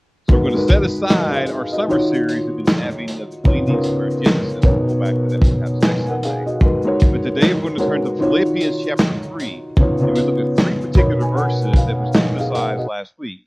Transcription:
0.28 0.51 G#3 medium
0.28 0.51 D#4 medium
0.28 0.52 F#4 medium
0.28 0.52 A#4 medium
0.28 0.52 B4 medium
0.28 kick loud
0.28 shaker medium
0.50 1.41 G#3 medium
0.50 shaker soft
0.55 1.41 D#4 medium
0.55 1.09 F#4 medium
0.55 1.10 A#4 medium
0.55 1.10 B4 loud
0.68 kick medium
0.68 closed hi-hat medium
0.68 shaker soft
0.95 shaker soft
1.09 1.32 F#4 soft
1.09 1.32 D#5 medium
1.09 snare loud
1.09 clap medium
1.09 shaker medium
1.31 1.70 G#4 medium
1.31 1.69 F5 medium
1.31 shaker soft
1.46 closed hi-hat medium
1.46 shaker soft
1.72 1.88 F#4 soft
1.72 2.09 D#5 medium
1.72 shaker soft
1.87 3.33 D#3 medium
1.87 3.34 D#4 medium
1.87 3.34 F4 medium
1.87 3.34 F#4 medium
1.87 3.35 C#5 loud
1.87 shaker medium
2.14 shaker soft
2.29 closed hi-hat medium
2.29 shaker soft
2.65 snare loud
2.65 clap loud
2.65 shaker medium
2.91 shaker soft
3.08 closed hi-hat medium
3.08 shaker soft
3.31 shaker soft
3.44 3.66 C#3 medium
3.44 3.66 B3 medium
3.44 3.67 D#4 medium
3.44 3.67 F4 medium
3.44 3.68 C#5 medium
3.44 kick loud
3.44 shaker medium
3.66 4.55 C#3 medium
3.66 4.55 B3 medium
3.66 4.56 D#4 medium
3.66 4.56 F4 medium
3.66 shaker soft
3.70 4.57 A#4 medium
3.83 closed hi-hat medium
3.83 shaker soft
4.10 shaker soft
4.24 snare loud
4.24 clap medium
4.24 shaker medium
4.49 shaker soft
4.62 6.09 B2 medium
4.62 6.09 B3 medium
4.62 4.72 C#4 medium
4.62 5.82 A#4 medium
4.62 5.83 C#5 loud
4.62 kick medium
4.62 closed hi-hat medium
4.62 shaker soft
4.70 6.13 D#4 medium
4.88 shaker soft
5.05 shaker medium
5.29 shaker soft
5.42 kick medium
5.42 closed hi-hat medium
5.42 shaker soft
5.66 shaker soft
5.81 6.06 B4 soft
5.81 6.05 G#5 medium
5.81 snare loud
5.81 clap loud
5.81 shaker medium
6.06 6.22 A#4 medium
6.06 6.22 F#5 medium
6.06 shaker soft
6.23 6.46 G#4 medium
6.23 6.46 F5 medium
6.23 closed hi-hat medium
6.23 shaker soft
6.46 6.61 F#4 medium
6.46 6.83 D#5 medium
6.46 shaker soft
6.60 6.82 G#3 medium
6.60 6.83 D#4 medium
6.60 6.83 F#4 medium
6.60 6.84 A#4 medium
6.60 6.84 B4 medium
6.60 kick loud
6.60 shaker medium
6.82 7.71 G#3 medium
6.82 7.72 D#4 medium
6.82 7.72 F#4 medium
6.82 7.72 A#4 medium
6.82 shaker soft
6.87 7.73 C#5 loud
7.00 kick medium
7.00 closed hi-hat medium
7.00 shaker soft
7.41 snare loud
7.41 clap loud
7.41 shaker medium
7.66 shaker soft
7.77 8.18 G#3 medium
7.77 8.18 D#4 medium
7.77 8.18 F#4 medium
7.77 8.19 A#4 medium
7.77 8.19 C#5 medium
7.77 closed hi-hat soft
7.77 shaker soft
8.05 shaker soft
8.19 9.65 D#3 medium
8.19 9.65 D#4 medium
8.19 9.66 F4 medium
8.19 9.66 F#4 medium
8.19 9.66 C#5 loud
8.19 shaker medium
8.45 shaker soft
8.60 closed hi-hat medium
8.60 shaker medium
8.82 shaker soft
8.97 snare loud
8.97 clap loud
8.97 shaker medium
9.23 shaker soft
9.40 closed hi-hat medium
9.40 shaker soft
9.76 9.99 C#3 medium
9.76 9.99 B3 medium
9.76 10.00 D#4 medium
9.76 10.00 F4 medium
9.76 kick loud
9.76 shaker medium
9.81 10.01 C#5 medium
9.98 10.87 C#3 medium
9.98 10.88 B3 medium
9.98 10.88 D#4 medium
9.98 shaker soft
10.03 10.88 F4 medium
10.03 10.89 C#5 medium
10.16 closed hi-hat medium
10.16 shaker soft
10.56 snare loud
10.56 clap medium
10.56 shaker medium
10.81 shaker soft
10.94 12.41 B2 medium
10.94 12.41 B3 medium
10.94 12.42 D#4 medium
10.94 12.15 A#4 medium
10.94 11.18 B5 medium
10.94 kick loud
10.94 closed hi-hat medium
10.94 shaker soft
10.98 12.15 C#5 loud
11.21 11.35 G#5 medium
11.21 shaker soft
11.35 11.72 F#5 medium
11.35 shaker medium
11.61 shaker soft
11.74 11.98 F5 medium
11.74 kick medium
11.74 closed hi-hat medium
11.74 shaker soft
12.00 12.13 F#5 medium
12.13 12.52 D#5 medium
12.13 snare loud
12.13 clap medium
12.13 shaker medium
12.38 12.53 G#4 medium
12.38 12.53 F5 medium
12.38 shaker soft
12.54 12.77 A#4 medium
12.54 12.89 F5 medium
12.54 12.77 F#5 medium
12.54 closed hi-hat medium
12.54 shaker medium
12.78 12.89 F#4 soft
12.78 12.89 D#5 medium

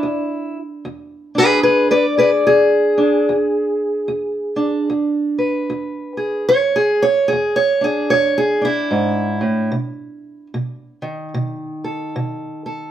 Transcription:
0.00 0.78 E2 medium
0.00 0.57 E4 loud
0.85 1.59 E2 medium
1.35 2.97 D4 soft
1.35 1.62 B4 loud
1.39 1.62 G#4 medium
1.63 2.40 E2 medium
1.63 1.91 G#4 medium
1.63 1.90 B4 medium
1.91 2.05 B4 medium
1.91 2.18 D5 loud
2.18 2.46 G#4 soft
2.18 2.29 B4 medium
2.18 2.46 D5 loud
2.47 3.22 E2 medium
2.47 4.89 G#4 loud
2.98 3.32 D4 medium
3.29 4.02 E2 medium
4.08 4.82 E2 medium
4.56 6.46 D4 soft
4.90 5.63 E2 medium
5.38 6.48 B4 soft
5.70 6.44 E2 medium
6.17 6.46 G#4 soft
6.49 7.24 E2 medium
6.49 6.76 C#5 loud
6.76 7.03 G#4 loud
7.02 7.30 C#5 loud
7.28 7.56 G#4 medium
7.33 8.06 E2 medium
7.56 7.84 C#5 loud
7.81 8.60 D4 soft
7.81 8.11 G#4 medium
8.10 8.87 E2 medium
8.10 8.38 C#5 loud
8.38 8.65 G#4 medium
8.61 9.70 D4 soft
8.61 9.73 E4 loud
8.91 9.40 G#2 medium
9.41 9.73 A2 medium
9.72 10.46 B2 medium
10.54 11.28 B2 medium
11.02 12.90 D#3 soft
11.34 12.09 B2 medium
11.84 12.64 A4 soft
12.16 12.90 B2 medium
12.66 12.90 A4 soft

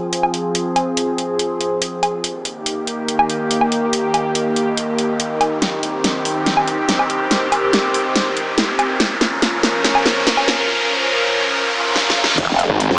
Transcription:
0.00 2.21 F3 medium
0.00 2.21 C4 medium
0.00 2.21 G#4 medium
0.00 riser medium
0.13 closed hi-hat medium
0.23 low woodblock medium
0.34 closed hi-hat medium
0.55 closed hi-hat medium
0.76 closed hi-hat medium
0.76 low woodblock medium
0.97 closed hi-hat medium
1.18 closed hi-hat medium
1.39 closed hi-hat medium
1.61 closed hi-hat medium
1.82 closed hi-hat medium
2.03 closed hi-hat medium
2.03 low woodblock soft
2.24 8.96 D#3 medium
2.24 5.59 A#3 medium
2.24 5.58 G4 medium
2.24 closed hi-hat medium
2.45 closed hi-hat medium
2.66 closed hi-hat medium
2.87 closed hi-hat medium
3.08 closed hi-hat medium
3.19 low woodblock medium
3.30 closed hi-hat medium
3.51 closed hi-hat medium
3.61 low woodblock soft
3.72 closed hi-hat medium
3.93 closed hi-hat medium
4.14 closed hi-hat medium
4.14 low woodblock soft
4.35 closed hi-hat medium
4.56 closed hi-hat medium
4.77 closed hi-hat medium
4.99 closed hi-hat medium
5.20 closed hi-hat medium
5.41 closed hi-hat soft
5.41 low woodblock medium
5.62 8.96 C4 medium
5.62 8.96 G4 medium
5.62 snare soft
5.62 closed hi-hat medium
5.83 closed hi-hat medium
6.04 snare medium
6.04 closed hi-hat medium
6.25 open hi-hat medium
6.46 snare medium
6.46 closed hi-hat medium
6.57 low woodblock medium
6.68 closed hi-hat soft
6.89 snare medium
6.89 closed hi-hat medium
6.99 low woodblock medium
7.10 closed hi-hat medium
7.31 snare medium
7.31 closed hi-hat medium
7.52 closed hi-hat medium
7.52 low woodblock medium
7.73 snare medium
7.73 closed hi-hat medium
7.94 open hi-hat medium
8.16 snare medium
8.16 closed hi-hat medium
8.37 closed hi-hat soft
8.58 snare medium
8.58 closed hi-hat medium
8.79 closed hi-hat soft
8.79 low woodblock medium
9.00 12.35 F3 medium
9.00 12.35 C#4 medium
9.00 12.35 A#4 medium
9.00 snare medium
9.00 closed hi-hat medium
9.21 snare medium
9.21 closed hi-hat medium
9.42 snare medium
9.42 closed hi-hat medium
9.63 snare medium
9.63 open hi-hat loud
9.84 snare medium
9.84 closed hi-hat medium
9.95 low woodblock medium
10.06 snare medium
10.06 closed hi-hat medium
10.27 snare medium
10.27 closed hi-hat medium
10.37 low woodblock medium
10.48 snare medium
10.48 closed hi-hat medium
11.53 swell medium
11.96 snare medium
12.10 snare medium
12.24 snare loud
12.38 12.68 F1 loud
12.38 12.98 F3 medium
12.38 12.98 C4 medium
12.38 12.98 G#4 medium
12.38 kick loud
12.38 closed hi-hat medium
12.38 crash loud
12.38 impact medium
12.59 closed hi-hat medium
12.70 12.89 G#1 medium
12.70 kick medium
12.80 closed hi-hat medium
12.91 12.98 F2 loud
12.91 snare soft

